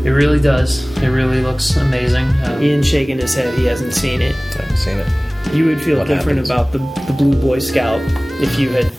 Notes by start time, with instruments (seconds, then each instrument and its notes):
Already playing: upright bass C#2, vibraphone B3 C#4 E4 F#4 G#4
0.21 upright bass B1, closed hi-hat
0.58 kick, closed hi-hat
0.96 upright bass G#1, muted trumpet G#4, snare, closed hi-hat
1.20 muted trumpet F#4
1.33 muted trumpet G#4, open hi-hat
1.70 upright bass A1, muted trumpet A4, kick, closed hi-hat
1.93 closed hi-hat
2.08 muted trumpet B4, kick, closed hi-hat
2.29 muted trumpet C#5, kick, closed hi-hat
2.44 upright bass E2, vibraphone B3 C#4 E4 G4 A4, snare, closed hi-hat
2.51 vibraphone D4
2.83 kick, closed hi-hat
3.20 upright bass E2, muted trumpet A4, closed hi-hat
3.44 muted trumpet B4
3.56 vibraphone B3 D4 E4 G4 B4, kick, closed hi-hat
3.82 muted trumpet C#5
3.96 upright bass F#1, muted trumpet E5, snare, closed hi-hat
4.17 muted trumpet D5, kick
4.33 open hi-hat
4.57 muted trumpet C#5
4.70 upright bass G1, muted trumpet C5, kick, closed hi-hat
4.95 muted trumpet A4
5.07 kick, closed hi-hat
5.30 muted trumpet F4, closed hi-hat
5.43 upright bass D2, vibraphone B3 D4 F4 G4 A4, snare, closed hi-hat
5.50 vibraphone C4
5.82 closed hi-hat
6.21 upright bass D2, closed hi-hat
6.58 kick, closed hi-hat
6.79 vibraphone C5 A5
6.95 upright bass E2, vibraphone G5, snare, closed hi-hat
7.17 vibraphone F4 D5
7.31 upright bass D#2, vibraphone C#4 D#4 F4 G#4 A#4, kick, open hi-hat
7.70 muted trumpet G#4, closed hi-hat
7.94 muted trumpet A#4
8.07 kick, closed hi-hat
8.29 muted trumpet C5, closed hi-hat
8.44 upright bass A#1, muted trumpet C#5, snare, closed hi-hat
8.68 muted trumpet C5, snare
8.82 vibraphone C#4 D#4 F4 G4 C#5, kick, closed hi-hat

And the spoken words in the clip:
It really does. It really looks amazing. Um, Ian's shaking his head. He hasn't seen it. I haven't seen it. You would feel What different happens? about the the Blue Boy Scout if you had.